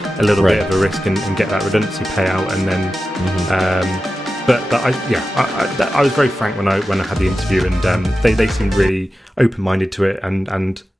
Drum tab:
CC |----------------|----------------|----------------|----------------|
HH |xxoxxxoxxxoxxxox|xxoxxxoxxxoxxxox|xxoxxxoxxxoxxxox|xxoxxxox--------|
CP |----------------|----------------|----------------|----------------|
SD |o---o---o---o---|o---o---o---o---|o-o-o-o-o-o-o-o-|oooooooo----oooo|
BD |----------------|----------------|----------------|----------------|

CC |x---------------|
HH |xxoxxxoxxxoxxxox|
CP |----x-------x---|
SD |-r-----------r--|
BD |o---o---o-o-o---|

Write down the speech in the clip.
a little right. bit of a risk and, and, get that redundancy payout and then. Mm-hmm. Um, but but I yeah I, I, I, was very frank when I when I had the interview and um, they they seemed really open minded to it and and